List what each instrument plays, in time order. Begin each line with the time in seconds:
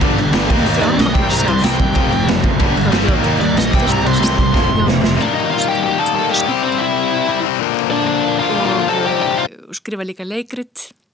0.00 picked electric bass G1, distorted electric guitar G2 D3 G3, kick, crash
0.16 picked electric bass G1, distorted electric guitar G2 D3, crash
0.32 picked electric bass G1, distorted electric guitar G2 D3 G3, snare, crash
0.49 picked electric bass D#2, distorted electric guitar D#3 G3 A#3 D#4, overdriven electric guitar D#4, kick, crash
0.64 picked electric bass D#2, distorted electric guitar D#3 G3 A#3 D#4, overdriven electric guitar D#4, crash
0.81 picked electric bass D#2, distorted electric guitar D#3 G3 A#3, lead electric guitar D5, crash
0.98 picked electric bass B1, distorted electric guitar D#3 G3 A#3, overdriven electric guitar A#3 D#4, lead electric guitar D#5, snare, crash
1.13 picked electric bass C2, distorted electric guitar C3 G3 C4, lead electric guitar G5, kick, crash
1.30 picked electric bass C2, distorted electric guitar C3 G3 C4, lead electric guitar A#5, crash
1.47 picked electric bass C2, distorted electric guitar C3 G3, lead electric guitar C6, crash
1.61 picked electric bass C2, distorted electric guitar C3 G3 C4, lead electric guitar G5, snare, crash
1.78 picked electric bass D#2, distorted electric guitar C3 G3, overdriven electric guitar C4, kick, crash
1.95 picked electric bass F1, distorted electric guitar F2 C3 F3, kick, crash
2.12 picked electric bass F1, distorted electric guitar F2 C3, crash
2.26 picked electric bass F1, distorted electric guitar F2 C3, overdriven electric guitar F3, snare, crash
2.43 picked electric bass F#1, distorted electric guitar F2 C3, overdriven electric guitar F3, kick, crash
2.59 picked electric bass G1, distorted electric guitar G2 D3 G3, kick, crash
2.74 picked electric bass G1, distorted electric guitar G2 D3, crash
2.90 picked electric bass G1, distorted electric guitar G2 D3 G3, snare, crash
3.07 picked electric bass D#2, distorted electric guitar D#3 G3 A#3 D#4, overdriven electric guitar D#4, kick, crash
3.23 picked electric bass D#2, distorted electric guitar D#3 G3 A#3 D#4, overdriven electric guitar D#4, crash
3.39 picked electric bass D#2, distorted electric guitar D#3 G3 A#3, lead electric guitar D5, crash
3.55 picked electric bass A#1, distorted electric guitar D#3 G3 A#3, overdriven electric guitar A#3 D#4, lead electric guitar D#5, snare, crash
3.71 picked electric bass C2, distorted electric guitar C3 G3 C4, kick, crash
3.75 lead electric guitar G5
3.87 picked electric bass C2, distorted electric guitar C3 G3 C4, crash
3.91 lead electric guitar A#5
4.03 picked electric bass C2, distorted electric guitar C3 G3, lead electric guitar C6, crash
4.19 picked electric bass C2, distorted electric guitar C3 G3 C4, crash
4.23 lead electric guitar C6, snare
4.36 picked electric bass C2, distorted electric guitar C3 G3, overdriven electric guitar C4, kick, crash
4.53 picked electric bass F1, distorted electric guitar F2 C3 F3, kick, snare
4.69 picked electric bass F1, distorted electric guitar F2 C3
4.85 picked electric bass F1, distorted electric guitar F2 C3, overdriven electric guitar F3, snare
5.01 picked electric bass F1, distorted electric guitar F2 C3, overdriven electric guitar F3, snare
5.16 distorted electric guitar D#3 G3 A#3 D#4
5.21 lead electric guitar D4 D5
5.34 lead electric guitar D#4 D#5
5.51 lead electric guitar F4 F5
5.68 lead electric guitar G4 G5
5.84 lead electric guitar G4 G5
5.98 distorted electric guitar D#3 G3 A#3 D#4, lead electric guitar A5
6.02 lead electric guitar A4
6.14 distorted electric guitar D#3 G3 A#3 D#4, lead electric guitar A5
6.19 lead electric guitar A4
6.31 lead electric guitar G4 G5
6.47 distorted electric guitar C3 G3 C4 E4
6.63 lead electric guitar C4 C5
6.78 lead electric guitar E4 E5
7.27 distorted electric guitar C3 G3 C4 E4
7.43 distorted electric guitar C3 G3 C4 E4
7.60 distorted electric guitar A#2 D3 F3 A#3 D4
7.91 lead electric guitar D4 D5
8.07 lead electric guitar D4 D5
8.39 distorted electric guitar A#2 D3 F3 A#3 D4, lead electric guitar F4 F5
8.56 distorted electric guitar A#2 D3 F3 A#3 D4
8.65 lead electric guitar F4 F5
8.87 distorted electric guitar C3 G3 C4 D#4, lead electric guitar A4 A5
9.05 lead electric guitar G4 G5
9.21 lead electric guitar G4 G5
9.37 lead electric guitar F4 F5